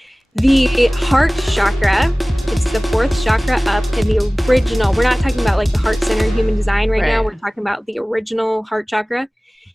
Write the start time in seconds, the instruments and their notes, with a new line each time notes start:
0.38 808-style bass F1, kick, closed hi-hat
0.47 snare
0.56 closed hi-hat
0.66 snare
0.75 snare, closed hi-hat
0.93 closed hi-hat
1.02 snare
1.11 808-style bass F1, kick, closed hi-hat
1.20 kick
1.29 snare, closed hi-hat
1.38 snare, closed hi-hat
1.47 808-style bass F1, snare, closed hi-hat
1.57 snare, closed hi-hat
1.66 snare, closed hi-hat
1.84 kick, closed hi-hat
1.93 snare
2.02 808-style bass F1, closed hi-hat
2.20 snare, closed hi-hat
2.29 kick
2.38 closed hi-hat
2.48 snare
2.57 kick, closed hi-hat
2.66 snare
2.75 closed hi-hat
2.84 snare
2.93 808-style bass F1, snare, closed hi-hat
3.11 808-style bass D#1, snare, open hi-hat
3.29 808-style bass F1, kick, closed hi-hat
3.38 snare
3.48 closed hi-hat
3.57 snare
3.66 snare, closed hi-hat
3.84 closed hi-hat
3.93 snare
4.02 808-style bass F1, kick, closed hi-hat
4.11 kick
4.20 closed hi-hat
4.38 808-style bass F1, snare, closed hi-hat
4.47 closed hi-hat
4.57 kick, closed hi-hat
4.66 snare
4.75 closed hi-hat
4.84 kick, closed hi-hat
4.93 808-style bass F1, snare
5.02 closed hi-hat
5.11 snare, closed hi-hat
5.20 kick
5.29 closed hi-hat
5.38 snare
5.47 kick, closed hi-hat
5.65 808-style bass D#1, closed hi-hat
5.75 kick, closed hi-hat
5.84 snare
5.93 closed hi-hat
6.02 snare, closed hi-hat
6.07 snare, closed hi-hat
6.11 snare, closed hi-hat
6.20 808-style bass F1, snare, clap